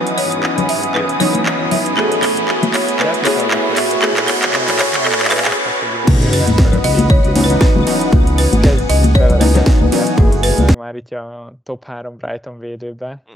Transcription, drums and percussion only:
0.07 closed hi-hat
0.18 open hi-hat
0.32 closed hi-hat
0.43 clap
0.58 closed hi-hat, low conga
0.69 open hi-hat
0.83 closed hi-hat
0.95 clap
1.09 closed hi-hat
1.20 open hi-hat, low conga
1.34 closed hi-hat, high conga
1.46 clap
1.71 open hi-hat, low conga
1.86 closed hi-hat
1.97 clap
2.12 closed hi-hat
2.23 clap, open hi-hat
2.37 closed hi-hat
2.48 clap
2.62 closed hi-hat, high conga, low conga
2.74 clap, open hi-hat
2.88 closed hi-hat
3.00 clap
3.14 closed hi-hat
3.25 clap, open hi-hat
3.40 closed hi-hat
3.51 clap
3.77 clap, open hi-hat
3.91 closed hi-hat
4.02 clap
4.17 clap, closed hi-hat
4.28 clap, open hi-hat
4.42 clap, closed hi-hat
4.54 clap
4.68 clap, open hi-hat, low conga
4.79 clap, open hi-hat
4.94 clap, closed hi-hat
5.05 clap
5.12 clap
5.19 clap, closed hi-hat
5.25 clap
5.30 clap, open hi-hat, low conga
5.38 clap
5.45 clap, closed hi-hat, high conga
5.50 clap
6.07 kick, crash, ride, high conga
6.22 closed hi-hat
6.33 open hi-hat, ride
6.47 closed hi-hat, high conga
6.58 kick, snare, ride
6.73 closed hi-hat, low conga
6.84 open hi-hat, ride
6.98 closed hi-hat, high conga
7.10 kick, ride
7.24 closed hi-hat
7.36 open hi-hat, ride, high conga
7.50 closed hi-hat
7.61 kick, snare, ride
7.75 high conga, low conga
7.87 open hi-hat, ride
8.01 closed hi-hat
8.12 kick, ride, high conga
8.27 closed hi-hat
8.38 open hi-hat, ride
8.53 closed hi-hat, high conga
8.64 kick, snare, ride
8.78 closed hi-hat
8.90 open hi-hat, ride
9.04 closed hi-hat, high conga
9.15 kick, ride
9.30 closed hi-hat, low conga
9.40 open hi-hat, ride, high conga
9.55 snare, closed hi-hat, low conga
9.66 kick, snare, ride
9.81 high conga
9.92 open hi-hat, ride
10.07 closed hi-hat
10.18 kick, ride, high conga
10.32 closed hi-hat
10.43 open hi-hat, ride
10.58 closed hi-hat, high conga
10.69 kick, snare, ride

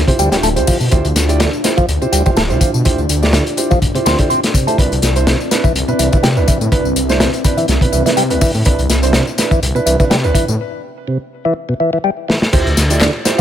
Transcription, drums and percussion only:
0.08 kick, closed hi-hat, tambourine
0.19 closed hi-hat, tambourine
0.32 snare, closed hi-hat, tambourine
0.43 closed hi-hat, tambourine
0.56 closed hi-hat, tambourine
0.67 kick, open hi-hat, tambourine
0.81 tambourine
0.91 kick, closed hi-hat, tambourine
1.05 closed hi-hat, tambourine
1.16 snare, closed hi-hat, tambourine
1.29 closed hi-hat, tambourine
1.40 snare, closed hi-hat, tambourine
1.53 tambourine
1.64 snare, closed hi-hat, tambourine
1.78 kick, tambourine
1.89 closed hi-hat, tambourine
2.02 tambourine
2.13 closed hi-hat, tambourine
2.26 kick, tambourine
2.37 snare, closed hi-hat, tambourine
2.50 tambourine
2.61 kick, closed hi-hat, tambourine
2.74 tambourine
2.85 kick, closed hi-hat, tambourine
2.98 tambourine
3.09 closed hi-hat, tambourine
3.23 snare, tambourine
3.33 snare, closed hi-hat, tambourine
3.47 closed hi-hat, tambourine
3.57 closed hi-hat, tambourine
3.71 kick, tambourine
3.82 kick, closed hi-hat, tambourine
3.95 closed hi-hat, tambourine
4.06 snare, closed hi-hat, tambourine
4.18 kick, closed hi-hat, tambourine
4.30 closed hi-hat, tambourine
4.43 snare, closed hi-hat, tambourine
4.54 kick, closed hi-hat, tambourine
4.68 closed hi-hat, tambourine
4.78 kick, closed hi-hat, tambourine
4.92 closed hi-hat, tambourine
5.02 snare, closed hi-hat, tambourine
5.16 closed hi-hat, tambourine
5.27 snare, closed hi-hat, tambourine
5.40 tambourine
5.51 snare, closed hi-hat, tambourine
5.64 kick, tambourine
5.75 closed hi-hat, tambourine
5.88 tambourine
5.99 closed hi-hat, tambourine
6.13 kick, tambourine
6.23 snare, closed hi-hat, tambourine
6.37 tambourine
6.48 kick, closed hi-hat, tambourine
6.61 tambourine
6.72 kick, closed hi-hat, tambourine
6.85 tambourine
6.96 closed hi-hat, tambourine
7.09 snare, tambourine
7.20 snare, closed hi-hat, tambourine
7.33 closed hi-hat, tambourine
7.44 kick, closed hi-hat, tambourine
7.58 closed hi-hat, tambourine
7.68 snare, closed hi-hat, tambourine
7.81 kick, closed hi-hat, tambourine
7.93 closed hi-hat, tambourine
8.06 snare, closed hi-hat, tambourine
8.17 closed hi-hat, tambourine
8.30 closed hi-hat, tambourine
8.41 kick, open hi-hat, tambourine
8.54 tambourine
8.65 kick, closed hi-hat, tambourine
8.79 closed hi-hat, tambourine
8.90 snare, closed hi-hat, tambourine
9.03 closed hi-hat, tambourine
9.13 snare, closed hi-hat, tambourine
9.27 tambourine
9.38 snare, closed hi-hat, tambourine
9.51 kick, tambourine
9.63 closed hi-hat, tambourine
9.76 tambourine
9.87 closed hi-hat, tambourine
10.00 kick, tambourine
10.11 snare, closed hi-hat, tambourine
10.24 tambourine
10.35 kick, closed hi-hat, tambourine
10.48 tambourine
12.30 snare
12.42 snare
12.53 kick, closed hi-hat, crash, tambourine
12.67 closed hi-hat
12.77 snare, closed hi-hat, tambourine
12.90 closed hi-hat, tambourine
13.01 snare, clap, closed hi-hat, tambourine
13.25 snare, closed hi-hat, tambourine

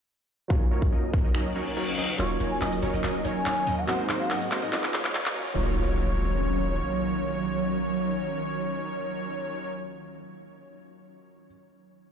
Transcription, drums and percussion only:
0.50 kick
0.82 kick
1.14 kick
1.35 finger snap
2.19 clap, closed hi-hat
2.40 closed hi-hat
2.61 clap, closed hi-hat
2.72 closed hi-hat
2.82 closed hi-hat
3.04 clap, closed hi-hat
3.25 closed hi-hat
3.46 clap, closed hi-hat
3.57 closed hi-hat
3.67 closed hi-hat
3.88 clap, closed hi-hat
4.09 clap, closed hi-hat
4.30 clap, closed hi-hat
4.41 closed hi-hat
4.52 clap, closed hi-hat
4.73 clap, closed hi-hat
4.84 clap
4.94 clap, closed hi-hat
5.05 clap
5.15 clap, closed hi-hat
5.26 clap, closed hi-hat
5.36 crash

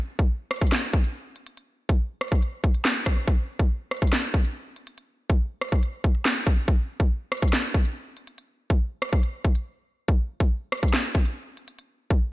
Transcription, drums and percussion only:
0.19 kick, closed hi-hat
0.51 cross-stick, closed hi-hat
0.56 closed hi-hat
0.61 kick, closed hi-hat
0.67 closed hi-hat
0.72 snare, clap
0.93 kick
1.04 closed hi-hat
1.36 closed hi-hat
1.47 closed hi-hat
1.57 closed hi-hat
1.89 kick, closed hi-hat
2.21 cross-stick, closed hi-hat
2.28 kick, closed hi-hat
2.35 closed hi-hat
2.42 closed hi-hat
2.64 kick, closed hi-hat
2.74 closed hi-hat
2.85 snare, clap
2.95 closed hi-hat
3.06 kick, cross-stick, closed hi-hat
3.28 kick, closed hi-hat
3.59 kick, closed hi-hat
3.91 cross-stick, closed hi-hat
3.97 closed hi-hat
4.02 kick, closed hi-hat
4.07 closed hi-hat
4.13 snare, clap
4.34 kick
4.45 closed hi-hat
4.76 closed hi-hat
4.87 closed hi-hat
4.98 closed hi-hat
5.30 kick, closed hi-hat
5.61 cross-stick, closed hi-hat
5.69 kick, closed hi-hat
5.76 closed hi-hat
5.83 closed hi-hat
6.04 kick, closed hi-hat
6.15 closed hi-hat
6.25 snare, clap
6.36 closed hi-hat
6.47 kick, closed hi-hat
6.68 kick, closed hi-hat
7.00 kick, closed hi-hat
7.32 cross-stick, closed hi-hat
7.37 closed hi-hat
7.42 kick, closed hi-hat
7.48 closed hi-hat
7.53 snare, clap
7.74 kick
7.85 closed hi-hat
8.17 closed hi-hat
8.27 closed hi-hat
8.38 closed hi-hat
8.70 kick, closed hi-hat
9.02 cross-stick, closed hi-hat
9.09 kick, closed hi-hat
9.16 closed hi-hat
9.23 closed hi-hat
9.45 kick, closed hi-hat
9.55 closed hi-hat
10.08 kick, closed hi-hat
10.40 kick, closed hi-hat
10.72 cross-stick, closed hi-hat
10.78 closed hi-hat
10.83 kick, closed hi-hat
10.88 closed hi-hat
10.93 snare, clap
11.15 kick
11.25 closed hi-hat
11.57 closed hi-hat
11.68 closed hi-hat
11.79 closed hi-hat
12.10 kick, closed hi-hat

